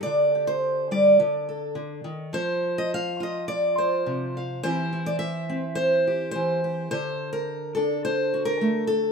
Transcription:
0, 0, Header, 1, 2, 480
1, 0, Start_track
1, 0, Tempo, 570342
1, 49, Time_signature, 4, 2, 24, 8
1, 7675, End_track
2, 0, Start_track
2, 0, Title_t, "Steel-string acoustic guitar"
2, 0, Program_c, 0, 25
2, 23, Note_on_c, 0, 74, 105
2, 50, Note_on_c, 0, 50, 70
2, 294, Note_on_c, 0, 67, 42
2, 395, Note_off_c, 0, 74, 0
2, 398, Note_on_c, 0, 72, 86
2, 764, Note_off_c, 0, 72, 0
2, 768, Note_on_c, 0, 55, 62
2, 773, Note_on_c, 0, 74, 77
2, 982, Note_off_c, 0, 50, 0
2, 982, Note_off_c, 0, 55, 0
2, 984, Note_off_c, 0, 67, 0
2, 1006, Note_on_c, 0, 50, 73
2, 1252, Note_on_c, 0, 69, 45
2, 1464, Note_off_c, 0, 50, 0
2, 1474, Note_on_c, 0, 50, 59
2, 1716, Note_off_c, 0, 50, 0
2, 1719, Note_on_c, 0, 51, 58
2, 1947, Note_off_c, 0, 69, 0
2, 1960, Note_on_c, 0, 53, 69
2, 1968, Note_off_c, 0, 51, 0
2, 1969, Note_on_c, 0, 72, 94
2, 1977, Note_off_c, 0, 74, 0
2, 2342, Note_on_c, 0, 75, 85
2, 2460, Note_off_c, 0, 75, 0
2, 2475, Note_on_c, 0, 77, 97
2, 2695, Note_on_c, 0, 65, 58
2, 2707, Note_off_c, 0, 77, 0
2, 2719, Note_on_c, 0, 75, 81
2, 2815, Note_off_c, 0, 72, 0
2, 2925, Note_off_c, 0, 75, 0
2, 2929, Note_on_c, 0, 74, 95
2, 3184, Note_on_c, 0, 72, 79
2, 3420, Note_on_c, 0, 48, 61
2, 3656, Note_off_c, 0, 74, 0
2, 3677, Note_on_c, 0, 77, 48
2, 3870, Note_off_c, 0, 65, 0
2, 3880, Note_off_c, 0, 77, 0
2, 3890, Note_off_c, 0, 72, 0
2, 3892, Note_off_c, 0, 53, 0
2, 3900, Note_off_c, 0, 48, 0
2, 3900, Note_on_c, 0, 72, 107
2, 3905, Note_on_c, 0, 52, 70
2, 3911, Note_on_c, 0, 60, 46
2, 3918, Note_on_c, 0, 64, 48
2, 3925, Note_on_c, 0, 67, 50
2, 4136, Note_off_c, 0, 64, 0
2, 4146, Note_on_c, 0, 64, 44
2, 4258, Note_off_c, 0, 67, 0
2, 4262, Note_on_c, 0, 74, 94
2, 4363, Note_off_c, 0, 74, 0
2, 4367, Note_on_c, 0, 76, 101
2, 4621, Note_off_c, 0, 60, 0
2, 4624, Note_on_c, 0, 60, 58
2, 4737, Note_off_c, 0, 72, 0
2, 4843, Note_on_c, 0, 72, 100
2, 5090, Note_off_c, 0, 76, 0
2, 5112, Note_on_c, 0, 67, 45
2, 5303, Note_off_c, 0, 72, 0
2, 5313, Note_on_c, 0, 72, 92
2, 5337, Note_off_c, 0, 52, 0
2, 5347, Note_on_c, 0, 52, 66
2, 5579, Note_off_c, 0, 67, 0
2, 5589, Note_on_c, 0, 67, 47
2, 5787, Note_off_c, 0, 60, 0
2, 5787, Note_off_c, 0, 64, 0
2, 5790, Note_off_c, 0, 52, 0
2, 5802, Note_off_c, 0, 72, 0
2, 5815, Note_on_c, 0, 72, 107
2, 5820, Note_off_c, 0, 67, 0
2, 5822, Note_on_c, 0, 50, 74
2, 6162, Note_off_c, 0, 72, 0
2, 6166, Note_on_c, 0, 70, 82
2, 6517, Note_off_c, 0, 70, 0
2, 6520, Note_on_c, 0, 69, 75
2, 6537, Note_on_c, 0, 62, 60
2, 6764, Note_off_c, 0, 69, 0
2, 6772, Note_on_c, 0, 72, 94
2, 7017, Note_on_c, 0, 66, 44
2, 7111, Note_off_c, 0, 72, 0
2, 7114, Note_on_c, 0, 70, 85
2, 7249, Note_on_c, 0, 57, 63
2, 7465, Note_off_c, 0, 70, 0
2, 7468, Note_on_c, 0, 69, 85
2, 7675, Note_off_c, 0, 50, 0
2, 7675, Note_off_c, 0, 57, 0
2, 7675, Note_off_c, 0, 62, 0
2, 7675, Note_off_c, 0, 66, 0
2, 7675, Note_off_c, 0, 69, 0
2, 7675, End_track
0, 0, End_of_file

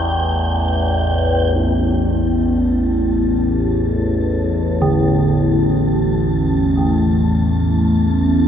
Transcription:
0, 0, Header, 1, 5, 480
1, 0, Start_track
1, 0, Tempo, 500000
1, 8137, End_track
2, 0, Start_track
2, 0, Title_t, "Synth texture"
2, 0, Program_c, 0, 99
2, 0, Note_on_c, 0, 79, 72
2, 1502, Note_on_c, 0, 81, 78
2, 1519, Note_off_c, 0, 79, 0
2, 8137, Note_off_c, 0, 81, 0
2, 8137, End_track
3, 0, Start_track
3, 0, Title_t, "Ambient pad"
3, 0, Program_c, 1, 92
3, 0, Note_on_c, 1, 57, 71
3, 0, Note_on_c, 1, 64, 91
3, 0, Note_on_c, 1, 71, 57
3, 4964, Note_on_c, 1, 81, 76
3, 8137, Note_off_c, 1, 57, 0
3, 8137, Note_off_c, 1, 64, 0
3, 8137, Note_off_c, 1, 71, 0
3, 8137, Note_off_c, 1, 81, 0
3, 8137, End_track
4, 0, Start_track
4, 0, Title_t, "Bronze metallophone"
4, 0, Program_c, 2, 11
4, 4624, Note_on_c, 2, 50, 61
4, 8137, Note_off_c, 2, 50, 0
4, 8137, End_track
5, 0, Start_track
5, 0, Title_t, "Synth drone"
5, 0, Program_c, 3, 95
5, 0, Note_on_c, 3, 33, 73
5, 0, Note_on_c, 3, 40, 64
5, 1482, Note_off_c, 3, 40, 0
5, 1488, Note_off_c, 3, 33, 0
5, 1494, Note_on_c, 3, 40, 76
5, 1499, Note_on_c, 3, 33, 66
5, 8137, Note_off_c, 3, 33, 0
5, 8137, Note_off_c, 3, 40, 0
5, 8137, End_track
0, 0, End_of_file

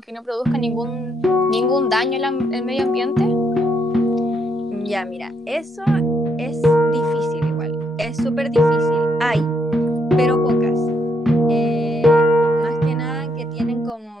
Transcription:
0, 0, Header, 1, 2, 480
1, 0, Start_track
1, 0, Key_signature, -6, "minor"
1, 0, Tempo, 773196
1, 289, Time_signature, 7, 3, 24, 8
1, 8628, End_track
2, 0, Start_track
2, 0, Title_t, "Handpan"
2, 0, Program_c, 0, 114
2, 282, Note_on_c, 0, 51, 55
2, 284, Note_on_c, 0, 58, 57
2, 767, Note_off_c, 0, 58, 0
2, 770, Note_on_c, 0, 66, 60
2, 1250, Note_off_c, 0, 66, 0
2, 1490, Note_on_c, 0, 58, 52
2, 1730, Note_off_c, 0, 58, 0
2, 1731, Note_on_c, 0, 66, 56
2, 1942, Note_off_c, 0, 51, 0
2, 1965, Note_on_c, 0, 58, 62
2, 1966, Note_on_c, 0, 51, 55
2, 1971, Note_off_c, 0, 66, 0
2, 2208, Note_off_c, 0, 58, 0
2, 2213, Note_on_c, 0, 66, 51
2, 2450, Note_on_c, 0, 58, 65
2, 2452, Note_off_c, 0, 66, 0
2, 2930, Note_off_c, 0, 58, 0
2, 3623, Note_off_c, 0, 51, 0
2, 3642, Note_on_c, 0, 58, 60
2, 3646, Note_on_c, 0, 51, 82
2, 4030, Note_off_c, 0, 51, 0
2, 4121, Note_on_c, 0, 70, 65
2, 4126, Note_off_c, 0, 58, 0
2, 4127, Note_on_c, 0, 51, 71
2, 4510, Note_off_c, 0, 51, 0
2, 4604, Note_off_c, 0, 70, 0
2, 4608, Note_on_c, 0, 51, 71
2, 5082, Note_on_c, 0, 58, 59
2, 5182, Note_off_c, 0, 51, 0
2, 5313, Note_on_c, 0, 70, 65
2, 5324, Note_off_c, 0, 58, 0
2, 5328, Note_on_c, 0, 51, 79
2, 5710, Note_off_c, 0, 51, 0
2, 5799, Note_off_c, 0, 70, 0
2, 5801, Note_on_c, 0, 51, 74
2, 6038, Note_on_c, 0, 58, 61
2, 6185, Note_off_c, 0, 51, 0
2, 6276, Note_on_c, 0, 66, 70
2, 6282, Note_off_c, 0, 58, 0
2, 6282, Note_on_c, 0, 51, 74
2, 6515, Note_on_c, 0, 58, 60
2, 6521, Note_off_c, 0, 66, 0
2, 6858, Note_off_c, 0, 51, 0
2, 6982, Note_off_c, 0, 58, 0
2, 6990, Note_on_c, 0, 58, 72
2, 7003, Note_on_c, 0, 51, 84
2, 7387, Note_off_c, 0, 51, 0
2, 7475, Note_on_c, 0, 70, 69
2, 7477, Note_off_c, 0, 58, 0
2, 7485, Note_on_c, 0, 51, 77
2, 7868, Note_off_c, 0, 51, 0
2, 7959, Note_off_c, 0, 70, 0
2, 7959, Note_on_c, 0, 51, 74
2, 8441, Note_on_c, 0, 58, 57
2, 8535, Note_off_c, 0, 51, 0
2, 8628, Note_off_c, 0, 58, 0
2, 8628, End_track
0, 0, End_of_file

